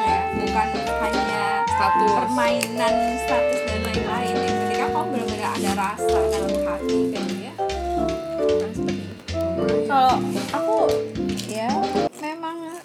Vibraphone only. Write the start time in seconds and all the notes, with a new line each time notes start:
0.09 G5
0.76 F5
0.88 D#5
1.16 G5
1.56 A#5
1.69 A5
2.36 D5
2.49 C5
2.76 E5
2.90 F5
3.16 F5
3.29 D5
3.70 C5
3.96 A#4
5.98 F4 A4 C5 F5
6.13 E4 A4 C5 E5
6.39 D4 D5
6.79 C4 F4 A4 C5
7.58 G4 C5 D#5 G5
7.74 F4 F5
7.98 E4 E5
8.38 D4 F#4 A4 D5
9.34 E4 E5
9.58 D4 A4 A#4 D5
10.54 E4 E5
10.78 D4 A4 B4 D5
11.74 G4 G5
11.98 F4 A#4 D5 F5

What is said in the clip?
ya bukan hanya status. permainan status dan lain-lain. Yang ketika kamu benar-benar ada rasa naruh hati ke dia kan seperti itu. Lumayan. Kalau aku ya memang